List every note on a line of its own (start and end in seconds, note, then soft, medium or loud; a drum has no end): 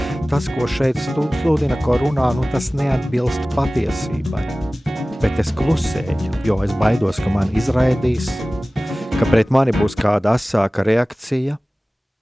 0.00 0.24 F#3 medium
0.00 0.24 A#3 medium
0.00 0.13 C#4 soft
0.00 0.24 C#4 medium
0.00 0.24 F4 medium
0.00 0.13 F#4 medium
0.00 shekere soft
0.09 0.26 D#3 medium
0.09 closed hi-hat soft
0.09 high conga medium
0.09 claves medium
0.09 shekere medium
0.21 0.46 D#2 medium
0.21 closed hi-hat soft
0.21 shekere soft
0.34 0.51 F#3 medium
0.34 closed hi-hat medium
0.34 shekere medium
0.46 0.84 A#1 medium
0.46 0.62 C#4 soft
0.46 0.62 F#4 medium
0.46 kick medium
0.46 closed hi-hat soft
0.46 high conga medium
0.46 shekere soft
0.58 0.75 D#3 medium
0.58 0.79 F#3 medium
0.58 0.79 A#3 medium
0.58 0.79 C#4 medium
0.58 0.80 F4 medium
0.58 snare soft
0.58 closed hi-hat soft
0.58 claves medium
0.58 shekere medium
0.71 kick medium
0.71 snare soft
0.71 closed hi-hat soft
0.71 shekere soft
0.83 closed hi-hat medium
0.83 shekere medium
0.95 1.14 D#3 medium
0.95 1.11 C#4 soft
0.95 1.10 F#4 medium
0.95 snare medium
0.95 closed hi-hat soft
0.95 high conga medium
0.95 claves medium
0.95 shekere soft
1.07 1.24 C#3 medium
1.07 1.33 F#3 medium
1.07 1.34 A#3 medium
1.07 1.33 C#4 medium
1.07 1.34 G#4 loud
1.07 closed hi-hat soft
1.07 shekere medium
1.20 snare medium
1.20 closed hi-hat soft
1.20 shekere soft
1.32 1.70 D#2 loud
1.32 1.47 A#3 medium
1.32 1.47 C#4 medium
1.32 1.47 F#4 medium
1.32 kick medium
1.32 closed hi-hat medium
1.32 low conga medium
1.32 claves medium
1.32 shekere medium
1.45 closed hi-hat soft
1.45 shekere soft
1.57 snare medium
1.57 closed hi-hat medium
1.57 high conga medium
1.57 low conga medium
1.57 shekere medium
1.69 1.86 C#3 medium
1.69 1.90 F#3 medium
1.69 1.90 A#3 medium
1.69 1.90 C#4 medium
1.69 1.84 C#4 soft
1.69 1.90 D#4 medium
1.69 1.83 F#4 medium
1.69 kick medium
1.69 snare medium
1.69 closed hi-hat soft
1.69 claves medium
1.69 shekere soft
1.80 1.99 D#2 medium
1.80 closed hi-hat medium
1.80 shekere medium
1.93 2.02 D#3 medium
1.93 2.08 C#4 soft
1.93 2.08 F#4 medium
1.93 kick medium
1.93 snare medium
1.93 closed hi-hat soft
1.93 shekere soft
2.05 2.22 D#3 medium
2.05 open hi-hat medium
2.05 high conga medium
2.05 claves medium
2.05 shekere medium
2.17 2.42 D#2 medium
2.17 2.43 F#3 medium
2.17 2.44 A#3 medium
2.17 2.43 C#4 medium
2.17 2.44 D#4 medium
2.17 snare soft
2.17 high conga medium
2.17 shekere soft
2.30 2.47 F#3 medium
2.30 closed hi-hat medium
2.30 shekere medium
2.42 2.80 A#1 medium
2.42 2.58 C#4 soft
2.42 2.57 F#4 soft
2.42 kick medium
2.42 closed hi-hat soft
2.42 high conga medium
2.42 shekere soft
2.55 2.71 F#3 medium
2.55 closed hi-hat soft
2.55 claves medium
2.55 shekere medium
2.67 kick medium
2.67 snare soft
2.67 closed hi-hat soft
2.67 shekere soft
2.78 2.99 F#3 medium
2.78 2.99 A#3 medium
2.78 3.00 C#4 medium
2.78 3.00 G#4 medium
2.78 closed hi-hat medium
2.78 shekere medium
2.89 3.10 D#3 medium
2.89 3.06 C#4 soft
2.89 3.05 F#4 medium
2.89 kick medium
2.89 snare medium
2.89 high conga medium
2.89 claves medium
2.89 shekere soft
3.02 3.20 C#3 medium
3.02 closed hi-hat medium
3.02 high conga medium
3.02 shekere medium
3.14 snare medium
3.14 closed hi-hat soft
3.14 shekere soft
3.26 3.65 D#2 loud
3.26 3.53 F#3 medium
3.26 3.53 A#3 medium
3.26 3.42 A#3 medium
3.26 3.54 C#4 medium
3.26 3.43 C#4 medium
3.26 3.54 F4 medium
3.26 3.43 F#4 medium
3.26 kick medium
3.26 closed hi-hat medium
3.26 low conga medium
3.26 claves medium
3.26 shekere medium
3.39 closed hi-hat soft
3.39 shekere soft
3.50 snare medium
3.50 closed hi-hat medium
3.50 high conga medium
3.50 low conga medium
3.50 shekere medium
3.63 3.81 C#3 medium
3.63 3.79 C#4 soft
3.63 3.79 F#4 soft
3.63 kick medium
3.63 snare medium
3.63 closed hi-hat soft
3.63 claves medium
3.63 shekere soft
3.75 3.95 D#2 medium
3.75 snare soft
3.75 closed hi-hat medium
3.75 shekere medium
3.87 3.97 D#3 medium
3.87 4.14 F#3 medium
3.87 4.14 A#3 medium
3.87 4.14 C#4 medium
3.87 4.04 C#4 soft
3.87 4.15 F4 medium
3.87 4.03 F#4 medium
3.87 kick medium
3.87 snare medium
3.87 closed hi-hat soft
3.87 shekere soft
4.00 4.18 D#3 medium
4.00 closed hi-hat soft
4.00 high conga medium
4.00 claves medium
4.00 shekere medium
4.12 4.37 D#2 medium
4.12 closed hi-hat soft
4.12 high conga medium
4.12 shekere soft
4.25 4.42 F#3 medium
4.25 closed hi-hat medium
4.25 shekere medium
4.37 4.75 A#1 medium
4.37 4.53 C#4 soft
4.37 4.52 F#4 medium
4.37 kick medium
4.37 closed hi-hat soft
4.37 high conga medium
4.37 shekere soft
4.48 4.66 D#3 medium
4.48 4.70 F#3 medium
4.48 4.70 A#3 medium
4.48 4.70 C#4 medium
4.48 4.70 D#4 medium
4.48 closed hi-hat soft
4.48 claves medium
4.48 shekere medium
4.61 kick medium
4.61 snare soft
4.61 closed hi-hat soft
4.61 shekere soft
4.73 closed hi-hat medium
4.73 shekere medium
4.84 5.05 D#3 medium
4.84 5.02 C#4 soft
4.84 5.01 F#4 medium
4.84 snare medium
4.84 closed hi-hat soft
4.84 high conga medium
4.84 claves medium
4.84 shekere soft
4.95 5.15 C#3 medium
4.95 5.23 F#3 medium
4.95 5.23 A#3 medium
4.95 5.24 C#4 medium
4.95 5.24 D#4 loud
4.95 closed hi-hat medium
4.95 shekere medium
5.07 snare medium
5.07 closed hi-hat soft
5.07 shekere soft
5.20 5.60 D#2 loud
5.20 5.38 A#3 medium
5.20 5.38 C#4 medium
5.20 kick medium
5.20 closed hi-hat medium
5.20 low conga medium
5.20 claves medium
5.20 shekere medium
5.24 5.38 F#4 medium
5.33 closed hi-hat soft
5.33 shekere soft
5.46 snare medium
5.46 closed hi-hat medium
5.46 high conga medium
5.46 low conga medium
5.46 shekere medium
5.56 5.79 F#3 medium
5.56 5.79 A#3 medium
5.56 5.79 C#4 medium
5.56 5.80 F4 medium
5.56 5.74 F#4 soft
5.56 kick medium
5.56 shekere soft
5.60 5.77 C#3 medium
5.60 5.75 C#4 soft
5.60 snare medium
5.60 closed hi-hat soft
5.60 claves medium
5.70 5.90 D#2 medium
5.70 closed hi-hat medium
5.70 shekere medium
5.82 5.93 D#3 medium
5.82 5.99 C#4 soft
5.82 5.98 F#4 medium
5.82 kick medium
5.82 snare medium
5.82 closed hi-hat soft
5.82 shekere soft
5.94 6.13 D#3 medium
5.94 snare soft
5.94 open hi-hat medium
5.94 high conga medium
5.94 claves medium
5.94 shekere medium
6.06 6.34 F#3 medium
6.06 6.34 A#3 medium
6.06 6.34 C#4 medium
6.06 6.35 D#4 medium
6.06 high conga medium
6.06 shekere soft
6.10 6.34 D#2 medium
6.19 6.37 F#3 medium
6.19 snare soft
6.19 closed hi-hat medium
6.19 shekere medium
6.32 6.71 A#1 medium
6.32 6.48 C#4 soft
6.32 kick medium
6.32 closed hi-hat soft
6.32 high conga medium
6.32 shekere soft
6.44 6.61 D#3 medium
6.44 closed hi-hat soft
6.44 claves medium
6.44 shekere medium
6.57 kick medium
6.57 closed hi-hat soft
6.57 shekere soft
6.68 6.90 F#3 medium
6.68 6.90 A#3 medium
6.68 6.90 C#4 medium
6.68 6.90 F4 medium
6.68 6.92 F#5 medium
6.68 closed hi-hat medium
6.68 high conga medium
6.68 shekere medium
6.81 7.01 D#3 medium
6.81 6.97 C#4 soft
6.81 6.96 F#4 medium
6.81 kick medium
6.81 snare medium
6.81 high conga medium
6.81 claves medium
6.81 shekere soft
6.93 7.11 C#3 medium
6.93 7.16 D#5 medium
6.93 closed hi-hat soft
6.93 shekere medium
7.06 snare medium
7.06 closed hi-hat soft
7.06 shekere soft
7.18 7.56 D#2 loud
7.18 7.44 F#3 medium
7.18 7.44 A#3 medium
7.18 7.44 C#4 medium
7.18 7.34 C#4 medium
7.18 7.45 F#4 loud
7.18 7.34 F#4 medium
7.18 muted clean electric guitar stroke medium
7.18 kick medium
7.18 closed hi-hat medium
7.18 low conga medium
7.18 claves medium
7.18 shekere medium
7.30 snare soft
7.30 closed hi-hat soft
7.30 shekere soft
7.41 snare medium
7.41 closed hi-hat medium
7.41 high conga medium
7.41 low conga medium
7.41 shekere medium
7.54 7.72 C#3 medium
7.54 7.70 C#4 soft
7.54 7.69 F#4 medium
7.54 kick medium
7.54 snare medium
7.54 closed hi-hat soft
7.54 claves medium
7.54 shekere soft
7.66 7.87 D#2 medium
7.66 closed hi-hat medium
7.66 shekere medium
7.78 7.89 D#3 medium
7.78 8.05 F#3 medium
7.78 8.05 A#3 medium
7.78 8.05 C#4 medium
7.78 8.06 F4 medium
7.78 7.94 F#4 medium
7.78 muted clean electric guitar stroke medium
7.78 kick medium
7.78 snare medium
7.78 closed hi-hat soft
7.78 shekere soft
7.91 8.09 D#3 medium
7.91 snare soft
7.91 closed hi-hat soft
7.91 high conga medium
7.91 claves medium
7.91 shekere medium
8.03 8.28 D#2 medium
8.03 closed hi-hat soft
8.03 high conga medium
8.03 shekere soft
8.14 8.34 F#3 medium
8.14 closed hi-hat medium
8.14 shekere medium
8.27 8.66 A#1 medium
8.27 8.43 C#4 soft
8.27 8.42 F#4 medium
8.27 kick medium
8.27 closed hi-hat soft
8.27 high conga medium
8.27 shekere soft
8.39 8.57 D#3 medium
8.39 8.61 F#3 medium
8.39 8.61 A#3 medium
8.39 8.61 C#4 medium
8.39 8.61 F4 medium
8.39 snare soft
8.39 closed hi-hat soft
8.39 claves medium
8.39 shekere medium
8.51 kick medium
8.51 snare soft
8.51 closed hi-hat soft
8.51 shekere soft
8.63 closed hi-hat medium
8.63 shekere medium
8.76 8.96 D#3 medium
8.76 8.91 C#4 soft
8.76 8.91 F#4 medium
8.76 snare medium
8.76 closed hi-hat soft
8.76 high conga medium
8.76 claves medium
8.76 shekere soft
8.87 9.06 C#3 medium
8.87 9.13 F#3 medium
8.87 9.11 A#3 medium
8.87 9.11 C#4 medium
8.87 9.14 F4 medium
8.87 closed hi-hat soft
8.87 shekere medium
9.00 snare medium
9.00 closed hi-hat soft
9.00 shekere soft
9.12 9.22 D#2 medium
9.12 9.21 C#3 medium
9.12 9.21 D#3 medium
9.12 9.21 F#3 medium
9.12 9.20 A#3 loud
9.12 9.20 A#3 medium
9.12 9.20 C#4 medium
9.12 9.20 C#4 loud
9.12 9.20 D#4 medium
9.12 kick medium
9.12 snare medium
9.12 low conga loud
9.12 claves loud
9.12 shekere medium
9.24 9.34 D#2 medium
9.24 9.33 C#3 medium
9.24 9.33 D#3 medium
9.24 9.33 F#3 medium
9.24 9.33 A#3 medium
9.24 9.33 C#4 medium
9.24 9.32 D#4 medium
9.24 9.33 D#4 medium
9.24 kick medium
9.24 snare medium
9.24 low conga loud
9.24 claves medium
9.24 shekere medium
9.72 9.82 D#2 medium
9.72 9.82 C#3 medium
9.72 9.82 D#3 medium
9.72 9.82 F#3 medium
9.72 9.81 A#3 medium
9.72 9.82 A#3 medium
9.72 9.81 C#4 medium
9.72 9.81 D#4 medium
9.72 kick medium
9.72 snare medium
9.72 low conga medium
9.72 claves medium
9.72 shekere medium
9.97 10.01 A#3 medium
9.97 10.01 C#4 medium
9.97 10.01 D#4 medium
9.97 shekere medium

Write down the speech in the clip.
tas, ko šeit sludina, ko runā, nu, tas neatbilst patiesībai bet es klusēju, jo es baidos, ka man izraidīs, ka pret mani būs kāda asāka reakcija,